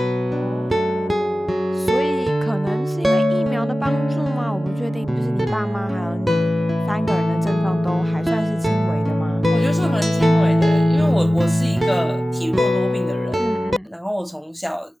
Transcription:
Already playing: B2 F#3 B4
0.32 D4
0.70 F#2 A4
1.10 G#4
1.49 F#3
1.88 A4
2.27 D3 A4
2.67 F#4
3.05 A3 C#5
3.46 C#4
3.85 D3 C#4
4.26 C#4
4.66 C#3
5.08 B2
5.39 A4
5.47 A2 G#4
5.89 C#4
6.27 E3 B4
6.69 E4
7.08 E3 A4
7.47 G#4
7.87 E3
8.27 E4
8.64 A2 A4
9.06 C#4
9.43 E3 B4
9.83 C#4
10.02 E4
10.21 E3 A4
10.62 G#4
10.98 G#2
11.38 A2 E4
11.77 B2
11.81 A4
12.53 F#3
12.58 B4
13.32 F#2 A4
13.73 B4

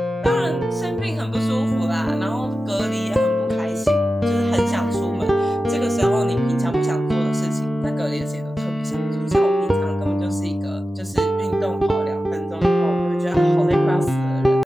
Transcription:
Already playing: A#2 F3 F4 C5
0.24 C3 A#4
0.61 A#2 A4
0.98 A2
1.35 A3
1.72 C4
2.07 D4
2.44 C4
2.79 A3
3.16 C5
3.50 A3
3.86 G2 D5
4.22 A#3
4.58 A#4
4.94 G4
5.22 A4
5.29 G4
5.65 A#3
6.01 A#2 G4
6.37 C3
6.74 D3 F#4
7.10 A3
7.84 D4
8.21 D4
8.57 A3
8.94 D#3
9.31 F#3 G4
9.69 G2 A#4
10.06 D4
11.16 G2 A4
11.53 G4
11.81 G4
11.90 A4
12.25 G4
12.62 F3 G4
12.99 F4
13.34 D#3 F4
13.71 D3 G4
14.08 C3
14.45 G4

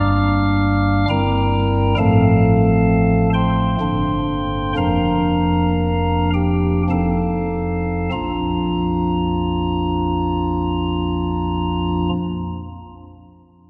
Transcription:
Already playing: G1 G2 G3 A#3 D4 F5 D6 F6
1.09 G1 G2 G3 C4 E4 A#4 G5 A#5
1.97 A1 A2 F3 A3 C4 A4 F5 A5
3.34 C5 G5 C6
3.80 G1 G2 D3 A#3 D4
4.76 F1 F2 F3 A#3 D4 A#4 F5 A#5
6.34 G4 G5
6.90 F1 F2 F3 C4 D#4 A4 F5 A5
8.12 A#1 F2 F3 A#3 D4 F4 A#5

